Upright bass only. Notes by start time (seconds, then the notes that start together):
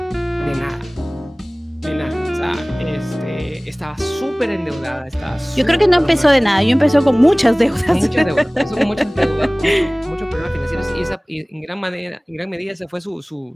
0.11 A#1
0.96 D2
1.39 D#2
2.69 B1
3.98 E2
5.13 D#2
5.28 B1
6.43 D2
6.57 G1
7.86 E1
9.01 muted upright bass stroke
9.16 G1
10.45 E1